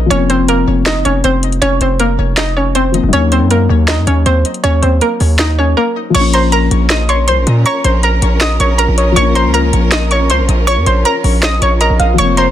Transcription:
0.06 F3
0.10 F1 A#3 C#4 C#5, closed hi-hat
0.16 C4
0.30 C4 C5, closed hi-hat
0.48 A#3 A#4, closed hi-hat
0.67 F1
0.86 D#4 D#5, snare, clap, closed hi-hat
0.96 F#1
1.05 F1 C#4 C#5, closed hi-hat
1.24 F1 C4 C5, closed hi-hat
1.43 closed hi-hat
1.52 closed hi-hat
1.62 F1 C#4 C#5, closed hi-hat
1.81 F1 C4 C5, closed hi-hat
2.00 A#3 A#4, closed hi-hat
2.19 F1
2.37 D#4 D#5, snare, clap, closed hi-hat
2.57 C#4 C#5
2.75 C4 C5, closed hi-hat
2.92 F3 A#3, closed hi-hat
2.97 C4
3.03 F1
3.08 F#3
3.13 D#2 A#3 C#4 C#5, closed hi-hat
3.32 C4 C5, closed hi-hat
3.41 F#2
3.51 A#3 A#4, closed hi-hat
3.69 D#2
3.88 D#4 D#5, snare, clap, closed hi-hat
3.98 F#2
4.07 D#2 C#4 C#5, closed hi-hat
4.26 D#2 C4 C5, closed hi-hat
4.45 closed hi-hat
4.54 closed hi-hat
4.64 D#2 C#4 C#5, closed hi-hat
4.82 D#2 C4 C5, closed hi-hat
5.01 A#3 A#4, closed hi-hat
5.20 D#2, open hi-hat
5.39 D#4 D#5, snare, clap, closed hi-hat
5.59 C#4 C#5
5.77 A#3 A#4
6.10 F3
6.15 A#1 A#3 C#4 F4 A#4 C#5 C#6, closed hi-hat, crash
6.20 C#4
6.33 C5 A#5 C6, closed hi-hat
6.52 A#4 A#5, closed hi-hat
6.71 A#1, closed hi-hat
6.90 D#5 D#6, snare, clap, closed hi-hat
7.09 C#5 C6 C#6, closed hi-hat
7.28 C2 C5 C6, closed hi-hat
7.37 A#1
7.47 A#2, closed hi-hat
7.66 C#5 A#5 C#6, closed hi-hat
7.84 A#1 C5 C6, closed hi-hat
8.03 A#4 A#5, closed hi-hat
8.22 A#1, closed hi-hat
8.41 D#5 D#6, snare, clap, closed hi-hat
8.60 A#1 C#5 C#6, closed hi-hat
8.78 A#4 A#5, closed hi-hat
8.88 A#1
8.98 C#5, closed hi-hat
9.12 F3
9.16 A#1 A#3 C#5 C#6, closed hi-hat
9.21 C#4
9.35 C5 A#5 C6, closed hi-hat
9.45 C#2
9.54 A#4 A#5, closed hi-hat
9.73 A#1, closed hi-hat
9.92 D#5 D#6, snare, clap, closed hi-hat
10.11 C#5 C#6, closed hi-hat
10.30 C#2 C5 C6, closed hi-hat
10.39 A#1
10.49 A#1, closed hi-hat
10.67 C#5 C#6, closed hi-hat
10.77 F2
10.86 A#1 C5 C6, closed hi-hat
11.05 A#4 A#5, closed hi-hat
11.24 A#1, open hi-hat
11.43 D#5 D#6, cross-stick, snare, clap, closed hi-hat
11.62 A#1 C#5 C#6, closed hi-hat
11.81 A#4 D#5 A#5, closed hi-hat
11.90 A#1
11.99 A#1 F5, closed hi-hat
12.14 F3
12.18 F1 F3 A#3 A#4 C5 C#5 C#6, closed hi-hat
12.23 C4
12.37 C5 A#5 C6, closed hi-hat

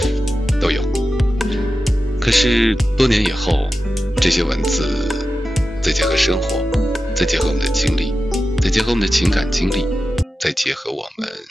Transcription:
0.01 G1 A3 B3 D4 F#4 A4, closed hi-hat
0.28 closed hi-hat
0.49 G1, kick, closed hi-hat
0.94 B3 G4, closed hi-hat
1.20 G1, kick
1.41 A3 B3 F#4, cross-stick, closed hi-hat
1.87 G1, kick, closed hi-hat
2.32 D4 B4, closed hi-hat
2.80 G1, kick, closed hi-hat
3.26 cross-stick, closed hi-hat
3.51 G1, kick
3.72 closed hi-hat
3.97 closed hi-hat
4.17 F#1 A3 E4 G#4 B4, kick, closed hi-hat
4.63 C#4 A4, closed hi-hat
5.10 cross-stick, closed hi-hat
5.56 F#1, kick, closed hi-hat
6.02 G#1 E4 C#5, closed hi-hat
6.49 closed hi-hat
6.72 F#1 D4 B4, kick
6.95 cross-stick, closed hi-hat
7.40 F#1 C#4 A4, closed hi-hat
7.66 closed hi-hat
7.87 E1 A3 C#4 D4 F#4, kick, closed hi-hat
8.31 G1 B3 G4, closed hi-hat
8.58 E1, kick
8.80 cross-stick, closed hi-hat
9.05 B1
9.25 E1, kick, closed hi-hat
9.70 D4 B4, closed hi-hat
10.18 E2, kick, closed hi-hat

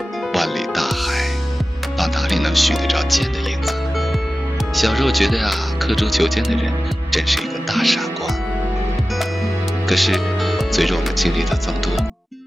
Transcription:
Already playing: C3 G#3 F#5
0.00 G#4
0.22 B4
0.46 C5
0.69 G#4
0.91 C#2 C#3 E3 B3 C#4 B4, kick, closed hi-hat, crash
1.60 C#2, kick
1.83 C#4 C#5, clap, closed hi-hat
2.30 E3 B3 D#4, closed hi-hat
2.75 C#4 C#5, closed hi-hat
3.22 C#2, kick, closed hi-hat
3.46 cross-stick
3.68 E4 E5, clap, closed hi-hat
3.91 D#2
4.14 C#2, kick
4.60 C#2 E3 B3 D#4 G#4 G#5, kick, closed hi-hat
5.30 C#2, kick
5.52 clap, closed hi-hat
5.98 C#2 E3 B3 D#4, kick, closed hi-hat
6.45 closed hi-hat
6.91 C#2, kick, closed hi-hat
7.15 cross-stick
7.37 clap, closed hi-hat
7.84 F#3 F#4 G#4
8.28 F#1 G#3 A3 E4 F#4 F#5, kick, closed hi-hat
8.99 F#2, kick
9.20 E4 E5, clap, closed hi-hat
9.68 closed hi-hat
10.13 D#4 D#5, closed hi-hat
10.59 F#1 G#3 A3 C#4 E4 C#5, kick, closed hi-hat
10.84 cross-stick
11.06 clap, closed hi-hat
11.51 F#1 G#3 A3 E4 E5, kick
11.98 F#1 E4 E5, kick, closed hi-hat

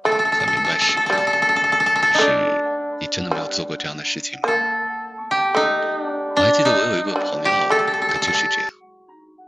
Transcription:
0.05 A3 A4
0.12 A4
0.19 A4
0.25 A4
0.32 A4
0.40 A4
0.48 A4
0.57 A4
0.65 A4
0.72 A4
0.81 A4
0.89 A4
0.97 A4
1.06 G3 A4
1.12 A4
1.18 A4
1.27 A4
1.33 A4
1.42 A4
1.49 A4
1.56 A4
1.64 A4
1.72 A4
1.80 A4
1.86 A4
1.96 A4
2.03 A4
2.14 D#4
2.19 A3 D4
3.31 G3
4.44 A#3 A4
5.31 G4
5.55 A3 D#4
6.01 D4
6.37 D4
6.65 D#4
7.08 D4
7.16 G3
7.45 G4
7.70 A3 A4
7.79 A4
7.87 A4
7.94 A4
8.02 A4
8.09 A4
8.15 A4
8.22 A4
8.28 A4
8.34 A4

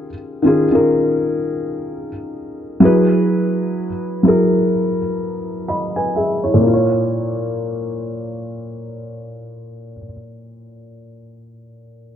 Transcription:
Already playing: D#3 C#4 F4 G#4
0.42 D#3 C#4 F4
0.47 G#4
0.70 D#3 C#4 F4
0.75 A#4
2.80 F#3 E4 G#4
2.85 B4
4.23 F#3 E4 G#4
4.28 A#4
5.68 D#5 B5
5.96 B4 G#5
6.16 G#4 E5
6.43 E4 C#5
6.54 A#2
6.60 A#3
6.67 F4
6.73 C#5

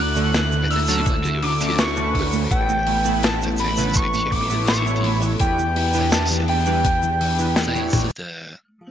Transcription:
Already playing: D2 D3 A3 E4
0.00 F#6
0.16 D3 A3 C#4 D4 F#4 A4, shaker
0.34 snare, closed hi-hat, shaker
0.52 D3, shaker
0.70 D4 E6, open hi-hat
0.88 D3 F#3 A3 C#4 D4 F#4 A4, shaker
1.06 kick, closed hi-hat, shaker
1.24 D3, shaker
1.42 D3 D6, open hi-hat
1.60 D3 A3 C#4 D4 F#4 A4, shaker
1.78 C#6, snare, closed hi-hat, shaker
1.96 D3 A3 C#4 D4 F#4 B4, shaker
2.15 D3, kick, open hi-hat
2.33 A3, shaker
2.51 A1 A2 A3 B3 E4 A4 B4 G5, kick, closed hi-hat, shaker
2.69 A2, shaker
2.87 A3, open hi-hat
3.05 A2 A3 B3 E4 A4 B4, shaker
3.23 A5, snare, closed hi-hat, shaker
3.41 A2, shaker
3.60 A3 B5, open hi-hat
3.77 A2 C#3 A3 B3 E4 A4 B4, shaker
3.94 C#6, kick, closed hi-hat, shaker
4.13 A2, shaker
4.32 A2 D6, kick, open hi-hat
4.50 A2 A3 B3 E4 A4 B4, shaker
4.67 C#6, snare, closed hi-hat, shaker
4.86 A2 A3 B3 E4 A4 C#5, shaker
5.04 A2, open hi-hat
5.22 E3, shaker
5.40 E2 E3 B3 D4 E4 G4 B4 G5, kick, closed hi-hat, shaker
5.58 E3, shaker
5.76 E4, open hi-hat
5.94 E3 B3 D4 E4 G4 B4, shaker
6.12 A5, snare, closed hi-hat, shaker
6.30 E3, shaker
6.48 E4 G5, open hi-hat
6.66 E3 G3 B3 D4 E4 G4 B4, shaker
6.85 kick, closed hi-hat, shaker
7.03 E3, shaker
7.21 E3, open hi-hat
7.39 E3 B3 D4 E4 G4 B4, shaker
7.56 snare, closed hi-hat, shaker
7.75 E3 B3 D4 E4 G4 C#5, shaker
7.93 E3, kick, open hi-hat, high tom

